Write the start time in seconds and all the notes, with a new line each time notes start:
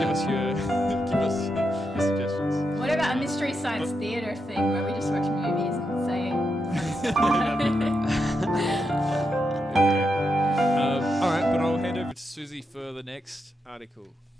Already playing: G2 E3 B4 G5
0.28 G3
0.69 B3 F5
1.12 G3 E5
1.56 E5
1.96 G2 B4 D5
2.39 D3
2.83 B3
3.27 D4
3.71 B3
4.56 G2 B4 G5
5.01 D3
5.44 F3 F5
5.88 B3
6.31 F3 G5
7.16 D2 F5 D6
7.23 C6
7.31 F5 D6
7.62 A2
8.04 D3
8.47 F3 A5
8.68 G5
8.89 D3 F5
9.12 D5
9.32 C5
9.75 G2 B4 G5
10.16 D3
10.58 B3 F5
11.01 D4
11.41 B3 E5